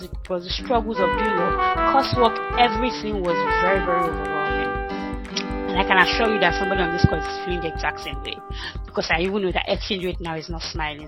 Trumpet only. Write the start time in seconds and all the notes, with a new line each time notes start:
0.95 B4
1.17 A4
1.37 G4
1.57 F#4
1.76 E4
1.95 E4
2.15 F#4
2.25 G4
2.53 A4
3.28 B4
3.46 A4
3.68 G4
3.86 F#4
4.06 G4
5.34 G4